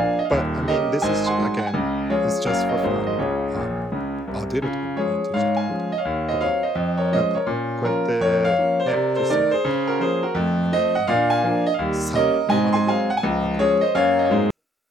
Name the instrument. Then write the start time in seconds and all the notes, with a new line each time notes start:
grand piano
Already playing: F3 A#3 D4 D5 F5 G#5
0.19 D#5
0.25 F5
0.30 D#1 D#2
0.67 G3 A#3 C#4 G4 A#4 D#5
1.02 G#1 G#2 C5 D#5 G#5
1.26 F#5 G#5 C6
1.37 F#3 G#3 D#4
1.58 F#5
1.67 G#5
1.74 C#2 C#3
2.09 F3 G#3 C#4 F4 G#4 C#5
2.45 F#1 F#2 F#3 A#3 C#4 A#4 C#5 F5
2.69 D#5
2.77 C#5
2.83 G#1 G#2 F#3 G#3 A#3 F#4 G#4 C5
3.06 D#5
3.19 C#2 C#3 F4 G#4 C#5
3.56 A#1 A#2
3.92 C#2 C#3
4.28 C2 C3
4.62 C#3 F4
4.96 F3 G#3 C#4 G#4 C#5
5.34 G#2 C#5 F5
5.56 F5 G#5
5.69 F3 G#3 C#4
5.92 D#5
5.98 C#5 F5
6.05 D#2
6.29 C5 D#5
6.40 F#3 C4 C#5 F5
6.63 C5 D#5
6.75 F2
6.97 A#4 C#5
7.12 F3 G#3 C#4 C5 D#5
7.35 A#4 C#5
7.46 A#2 C#4
7.84 F3 A#3 C#4 F4 A#4
8.21 F2 A#4 C#5
8.45 C#5 F5
8.58 F3 A#3 C#4
8.80 C5
8.86 A#4 D5
8.93 C3
9.16 A4 C5
9.29 D#3 A3 D#4 A#4 D5
9.51 G#4 C5
9.65 C#3
9.87 F#4 A#4
10.00 F3 A#3 C#4 G#4 C5
10.23 F#4 A#4
10.35 F2 A3
10.72 F3 A3 C4 C5 D#5
10.95 D#5 F#5
11.07 A#2 D4 D5 F5
11.30 F5 G#5
11.43 F3 A#3 D4
11.66 D#5
11.74 F5
11.79 D#2 G3
12.15 G3 A#3 C#4 A#4 D#5
12.49 G#2 C4 D#5 G#5
12.72 G#5 C6
12.87 F#3 G#3 C4 F5 G#5
13.10 F#5
13.17 G#5
13.23 C#2 F3
13.58 F3 G#3 C#4 G#4 C#5
13.81 C5 D#5
13.94 F#2 F#3 A#3 C#4 C#5 F5
14.19 D#5
14.25 C#5
14.30 G#2 F#3 G#3 A#3 C4 G#4 C5